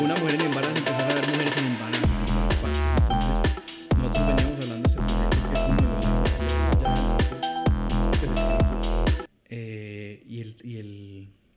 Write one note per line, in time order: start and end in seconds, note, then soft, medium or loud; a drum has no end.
0.00 1.57 F4 medium
0.00 1.57 C5 medium
0.00 1.57 A5 medium
0.00 riser medium
0.05 0.12 G5 medium
0.05 shaker soft
0.16 0.27 C4 medium
0.16 0.27 F4 medium
0.16 0.27 A4 medium
0.16 0.27 C5 loud
0.16 kick loud
0.16 snare medium
0.16 shaker soft
0.29 snare medium
0.39 0.50 C4 medium
0.39 0.50 F4 medium
0.39 0.50 A4 medium
0.39 0.50 C5 loud
0.39 snare loud
0.39 open hi-hat loud
0.39 shaker medium
0.52 snare medium
0.52 shaker soft
0.63 0.74 C4 medium
0.63 0.74 F4 medium
0.63 0.74 A4 medium
0.63 0.74 C5 loud
0.63 kick loud
0.63 snare medium
0.63 shaker soft
0.76 snare medium
0.76 open hi-hat medium
0.86 0.97 C4 medium
0.86 0.97 F4 medium
0.86 0.97 A4 medium
0.86 0.97 C5 loud
0.86 0.95 E5 medium
0.86 snare loud
0.86 open hi-hat loud
0.86 shaker medium
0.99 1.06 E5 medium
0.99 snare medium
0.99 shaker soft
1.10 1.21 C4 medium
1.10 1.21 F4 medium
1.10 1.21 A4 medium
1.10 1.21 C5 loud
1.10 kick loud
1.10 snare loud
1.10 shaker soft
1.16 snare loud
1.23 snare medium
1.28 snare medium
1.33 1.44 C4 loud
1.33 1.44 F4 medium
1.33 1.44 A4 medium
1.33 1.44 C5 loud
1.33 snare loud
1.33 open hi-hat loud
1.33 shaker medium
1.40 snare medium
1.46 snare medium
1.46 shaker soft
1.52 snare medium
1.57 snare loud
1.93 snare medium
2.03 2.25 E1 loud
2.03 9.26 E4 loud
2.03 kick loud
2.03 crash loud
2.03 shaker soft
2.27 2.61 E1 loud
2.27 open hi-hat loud
2.27 shaker medium
2.37 9.26 E5 medium
2.41 9.26 B4 loud
2.41 shaker soft
2.50 kick loud
2.50 snare loud
2.50 shaker soft
2.63 3.08 D2 loud
2.74 open hi-hat loud
2.74 shaker medium
2.88 shaker soft
2.97 kick loud
2.97 shaker soft
3.10 3.42 E1 loud
3.10 3.22 G5 medium
3.10 cross-stick medium
3.21 open hi-hat loud
3.21 shaker medium
3.35 shaker soft
3.44 kick loud
3.44 snare loud
3.44 shaker soft
3.57 cross-stick medium
3.68 open hi-hat loud
3.68 shaker medium
3.81 shaker soft
3.91 4.13 E1 loud
3.91 kick loud
3.91 shaker soft
4.14 4.49 E1 loud
4.14 4.23 E5 medium
4.14 open hi-hat loud
4.14 shaker medium
4.27 4.34 E5 medium
4.27 shaker soft
4.38 kick loud
4.38 snare loud
4.38 shaker soft
4.61 open hi-hat loud
4.61 shaker medium
4.75 shaker soft
4.85 kick loud
4.85 shaker soft
4.98 5.30 E1 loud
4.98 cross-stick medium
5.08 open hi-hat loud
5.08 shaker medium
5.22 shaker soft
5.32 5.66 E1 loud
5.32 kick loud
5.32 snare loud
5.32 shaker soft
5.45 cross-stick medium
5.55 6.02 E5 medium
5.55 open hi-hat loud
5.55 shaker medium
5.68 5.77 E1 loud
5.68 shaker soft
5.79 6.00 E1 loud
5.79 kick loud
5.79 shaker soft
6.02 6.36 E1 loud
6.02 open hi-hat loud
6.02 shaker medium
6.16 shaker soft
6.25 kick loud
6.25 snare loud
6.25 shaker soft
6.38 6.83 D2 loud
6.49 open hi-hat loud
6.49 shaker medium
6.62 shaker soft
6.72 kick loud
6.72 shaker soft
6.85 7.18 E1 loud
6.85 6.97 G5 medium
6.85 cross-stick medium
6.96 open hi-hat loud
6.96 shaker medium
7.09 shaker soft
7.19 kick loud
7.19 snare loud
7.19 shaker soft
7.32 cross-stick medium
7.43 7.51 G5 loud
7.43 open hi-hat loud
7.43 shaker medium
7.56 7.62 G5 medium
7.56 shaker soft
7.66 7.88 E1 loud
7.66 kick loud
7.66 shaker soft
7.90 8.24 E1 loud
7.90 open hi-hat loud
7.90 shaker medium
8.03 shaker soft
8.13 kick loud
8.13 snare loud
8.13 shaker soft
8.26 8.58 E1 loud
8.36 8.45 E5 medium
8.36 open hi-hat loud
8.36 shaker medium
8.49 8.56 E5 medium
8.49 shaker soft
8.60 9.05 E1 loud
8.60 kick loud
8.60 shaker soft
8.73 cross-stick medium
8.83 open hi-hat loud
8.83 shaker medium
8.97 shaker soft
9.07 kick loud
9.07 snare loud
9.07 shaker soft
9.20 cross-stick medium